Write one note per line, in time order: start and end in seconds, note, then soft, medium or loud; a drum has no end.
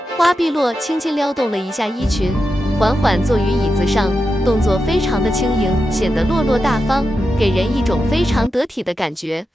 0.00 2.02 A3 medium
0.00 2.02 C4 medium
0.00 0.73 F4 medium
0.00 0.73 C5 medium
0.00 1.01 D6 soft
0.07 0.15 F2 medium
0.07 0.18 F3 medium
0.07 0.24 C4 medium
0.07 0.23 F4 medium
0.07 0.23 A4 soft
0.07 0.23 A4 medium
0.23 0.32 F2 soft
0.23 0.31 C4 soft
0.23 0.35 F4 medium
0.23 0.31 A4 soft
0.23 0.30 C5 soft
0.23 0.30 F5 soft
0.39 0.48 F2 soft
0.39 0.47 C4 soft
0.39 0.51 C4 soft
0.39 0.46 A4 soft
0.39 0.47 A4 soft
0.39 0.46 C5 soft
0.56 0.64 F2 soft
0.56 0.67 C4 soft
0.56 0.64 C4 soft
0.56 0.64 A4 soft
0.56 0.63 C5 soft
0.56 0.62 F5 soft
0.72 0.80 D2 soft
0.72 0.83 D3 medium
0.72 0.88 D4 soft
0.72 0.87 F#4 soft
0.72 2.02 F#4 medium
0.72 0.88 A4 medium
0.72 0.86 C5 soft
0.72 2.01 D5 medium
0.87 0.96 D2 soft
0.87 0.98 A3 medium
0.87 0.96 D4 soft
0.87 0.96 A4 soft
0.87 0.94 C5 soft
0.87 0.94 F#5 soft
1.04 1.13 D2 soft
1.04 1.15 F#3 medium
1.04 1.12 D4 soft
1.04 1.11 A4 soft
1.04 1.12 A4 soft
1.04 1.11 D5 soft
1.21 1.29 D2 soft
1.21 1.31 C4 medium
1.21 1.27 D4 soft
1.21 1.28 A4 soft
1.21 1.27 C5 soft
1.21 1.28 F#5 soft
1.36 1.44 D2 medium
1.36 1.47 D3 medium
1.36 1.52 D4 soft
1.36 1.52 F#4 soft
1.36 1.51 A4 soft
1.36 1.51 C5 soft
1.52 1.61 D2 soft
1.52 1.63 F#3 soft
1.52 1.60 D4 soft
1.52 1.59 A4 soft
1.52 1.59 C5 soft
1.52 1.59 F#5 soft
1.68 1.77 D2 soft
1.68 1.79 A3 soft
1.68 1.75 D4 soft
1.68 1.75 A4 soft
1.68 1.76 A4 soft
1.68 1.75 D5 soft
1.85 1.93 D2 soft
1.85 1.95 A3 medium
1.85 1.91 D4 soft
1.85 1.91 A4 soft
1.85 1.92 C5 soft
1.85 1.92 F#5 soft
2.01 4.56 G1 medium
2.01 4.61 G1 medium
2.01 4.56 G2 medium
2.01 2.11 G3 medium
2.01 4.55 A#3 soft
2.01 4.56 A#3 soft
2.01 3.26 D4 medium
2.01 7.13 D4 medium
2.01 7.14 D4 medium
2.01 4.56 G4 medium
2.01 3.26 D5 medium
2.01 7.14 D5 medium
2.01 taiko medium
2.01 impact medium
2.35 4.24 C6 soft
2.66 2.76 G3 medium
2.82 2.92 D4 medium
2.98 3.08 D4 medium
2.98 taiko soft
3.14 3.24 G3 medium
3.30 4.60 G4 medium
3.30 4.57 G5 medium
3.30 5.21 A#5 soft
3.62 3.72 G3 medium
3.78 3.88 D4 medium
4.11 4.21 G3 medium
4.43 4.53 A#3 medium
4.59 7.19 D1 medium
4.59 7.18 D2 medium
4.59 4.69 D3 medium
4.59 7.14 A3 medium
4.59 7.18 A3 medium
4.59 5.86 F#4 medium
4.59 7.18 F#4 medium
4.59 5.86 F#5 medium
4.59 taiko medium
5.24 5.34 D3 medium
5.24 7.14 A5 soft
5.24 taiko medium
5.40 5.50 A3 medium
5.56 5.66 A3 medium
5.72 5.82 D3 medium
5.72 taiko medium
5.89 7.18 A3 medium
5.89 7.18 A4 medium
6.21 6.31 D3 medium
6.21 taiko medium
6.37 6.47 A3 medium
6.54 8.43 F#5 soft
6.70 6.79 D3 medium
7.02 7.12 F#3 medium
7.17 8.47 G1 medium
7.17 8.47 G2 medium
7.17 8.47 G3 medium
7.17 7.28 G3 medium
7.17 8.47 A#3 medium
7.17 8.45 A#3 medium
7.17 8.47 D4 medium
7.17 8.44 A#4 medium
7.17 8.47 A#4 medium
7.17 8.47 D5 medium
7.17 taiko medium
7.82 7.92 G3 medium
7.82 taiko medium
7.99 8.08 D4 medium
8.15 8.25 D4 medium
8.30 8.40 G3 medium
8.30 taiko medium